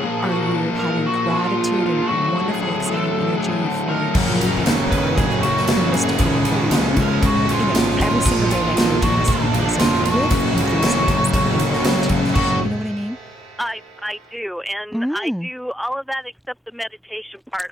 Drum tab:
CC |----------------|----------------|x---------------|----------------|
RD |----------------|----------------|--x-x-x-x-x-x-x-|x-x-x-x-x-x-x-x-|
SD |----------------|----------------|----o------oo--o|----o-------oo--|
BD |----------------|----------------|o-----o-o-------|o-----o-o-----o-|

CC |x---------------|----------------|x---------------|
RD |--x-x-x-x-x-x-x-|x-x-x-x-x-x-x-x-|----------------|
SD |----o-------oo--|----o------ooo-o|----------------|
BD |o-----o-o-------|o-----o-o-----o-|o---------------|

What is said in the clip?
Are you having gratitude and wonderful exciting energy for you being part of the mystical realm? You know, every single day that energy has to be placed in there with enthusiasm and gratitude. You know what I mean? I I do, and I do all of that except the meditation part.